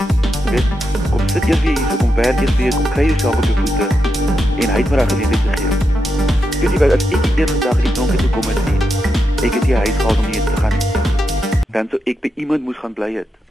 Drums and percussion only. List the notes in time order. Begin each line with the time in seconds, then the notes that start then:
0.09 kick, closed hi-hat, shaker
0.23 snare
0.33 closed hi-hat, shaker
0.47 mid tom, percussion blips, shaker
0.57 kick, snare, closed hi-hat, claves, shaker
0.80 snare, closed hi-hat, open hi-hat, shaker
0.94 cross-stick, snare, mid tom, open hi-hat, percussion blips, shaker
1.05 kick, closed hi-hat, shaker
1.19 snare, closed hi-hat
1.28 closed hi-hat, shaker
1.42 snare, claves, shaker
1.53 kick, snare, closed hi-hat, shaker
1.76 cross-stick, closed hi-hat, shaker
1.90 shaker
2.00 kick, closed hi-hat, shaker
2.24 closed hi-hat, claves, shaker
2.38 shaker
2.47 kick, snare, open hi-hat, shaker
2.62 closed hi-hat
2.71 closed hi-hat, shaker
2.85 cross-stick, shaker
2.95 kick, closed hi-hat, shaker
3.09 snare, closed hi-hat, claves
3.19 closed hi-hat, shaker
3.33 cross-stick, closed hi-hat, shaker
3.42 kick, snare, closed hi-hat, percussion blips, shaker
3.67 closed hi-hat, shaker
3.81 shaker
3.90 kick, closed hi-hat, claves, shaker
4.04 snare
4.14 closed hi-hat, shaker
4.27 mid tom, percussion blips, shaker
4.38 kick, snare, closed hi-hat, shaker
4.61 snare, closed hi-hat, shaker
4.76 cross-stick, mid tom, percussion blips, claves, shaker
4.86 kick, closed hi-hat, shaker
4.99 snare, closed hi-hat
5.09 closed hi-hat, shaker
5.23 closed hi-hat, shaker
5.33 kick, snare, closed hi-hat, shaker
5.57 cross-stick, closed hi-hat, claves, shaker
5.71 shaker
5.80 kick, closed hi-hat, shaker
6.05 closed hi-hat, ride, shaker
6.19 shaker
6.28 kick, snare, open hi-hat, shaker
6.42 closed hi-hat
6.52 closed hi-hat, ride, claves, shaker
6.66 cross-stick, shaker
6.76 kick, closed hi-hat, shaker
6.90 snare, closed hi-hat
7.00 closed hi-hat, ride, shaker
7.14 cross-stick, closed hi-hat, shaker
7.24 kick, snare, closed hi-hat, percussion blips, shaker
7.38 claves
7.48 closed hi-hat, ride, shaker
7.62 shaker
7.71 kick, closed hi-hat, shaker
7.85 snare
7.95 closed hi-hat, ride, shaker
8.09 mid tom, percussion blips, shaker
8.18 kick, snare, closed hi-hat, claves, shaker
8.43 snare, closed hi-hat, open hi-hat, ride, shaker
8.56 cross-stick, snare, mid tom, open hi-hat, percussion blips, shaker
8.67 kick, closed hi-hat, shaker
8.80 snare, closed hi-hat
8.91 closed hi-hat, ride, shaker
9.04 snare, claves, shaker
9.14 kick, snare, closed hi-hat, shaker
9.38 cross-stick, closed hi-hat, ride, shaker
9.52 shaker
9.62 kick, closed hi-hat, shaker
9.86 closed hi-hat, ride, claves, shaker
10.00 shaker
10.09 kick, snare, open hi-hat, shaker
10.23 closed hi-hat
10.33 closed hi-hat, ride, shaker
10.47 cross-stick, shaker
10.56 kick, closed hi-hat, shaker
10.71 snare, closed hi-hat, claves
10.81 closed hi-hat, ride, shaker
10.95 cross-stick, closed hi-hat, shaker
11.05 kick, snare, closed hi-hat, percussion blips, shaker
11.28 closed hi-hat, ride, shaker
11.43 shaker
11.51 kick, closed hi-hat, claves, shaker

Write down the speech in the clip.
Jy weet, kom sit eers weer hier, so kom werk eers weer, kom kry jouself op jou voete en hy het my daai geleentheid gegee. Weet jy wat, as ek die eerste dag uit die tronk het gekom het en ek het nie 'n huis gehad om heen te gaan nie, dan sou ek by iemand moes gaan bly het.